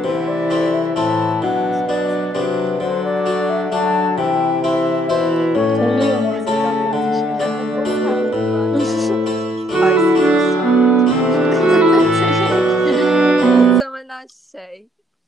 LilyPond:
<<
  \new Staff \with { instrumentName = "Flute" } { \time 3/4 \key a \dorian \tempo 4 = 130 c''8 d''4 e''8 a''4 | fis''4 d''4 b'4 | c''8 d''4 e''8 a''4 | g''4 e''4 c''4 |
cis''8 d''4 e''8 a''4 | fis''4 d''4 b'4 | b'4 c''4. r8 | a'4 a'2 |
a'2 a'4 | d''4 d''4 d''4 | }
  \new Staff \with { instrumentName = "Viola" } { \time 3/4 \key a \dorian e'2 e'4 | d'4 d'4 d'4 | d'2 d'4 | e'4 e'4 e'4 |
cis'2 cis'4 | d'4 d'2 | e'4 e'4. r8 | fis'8 e'8 d'4 b4 |
c'8 d'8 fis'8 e'8 a'4 | fis'4 d'4 b4 | }
  \new Staff \with { instrumentName = "Harpsichord" } { \time 3/4 \key a \dorian r4 <a c' e'>4 <a c' e'>4 | r4 <b d'>4 <b d'>4 | r4 <a d' fis'>4 <a d' fis'>4 | r4 <c' e'>4 <e' c''>4 |
r4 <cis' e' a'>4 <cis' e' a'>4 | r4 <a d' a'>4 <a d' a'>4 | r4 <a e' a'>4 <a e' a'>4 | <a d' fis'>4 <a d' fis'>2 |
<a e'>2 <a e'>4 | <b d'>4 <b d'>4 <b d'>4 | }
  \new Staff \with { instrumentName = "Harpsichord" } { \clef bass \time 3/4 \key a \dorian c2 a,4 | b,2 c4 | d2. | c2 b,4 |
a,4. r8 cis4 | d2 b,4 | a,2~ a,8 r8 | d2. |
c2 a,4 | b,2 c4 | }
  \new Staff \with { instrumentName = "Viola" } { \clef bass \time 3/4 \key a \dorian e2 e4 | fis4 fis4 fis4 | fis2 fis4 | e4 e4 e4 |
a2 a4 | a4 a2 | a4 a4. r8 | fis4 fis2 |
e2 e4 | fis4 fis4 fis4 | }
  \new Staff \with { instrumentName = "Bassoon" } { \clef bass \time 3/4 \key a \dorian c2 a,4 | b,2 c4 | d2. | c2 b,4 |
a,4. r8 cis4 | d2 b,4 | a,2~ a,8 r8 | d2. |
c2 a,4 | b,2 c4 | }
>>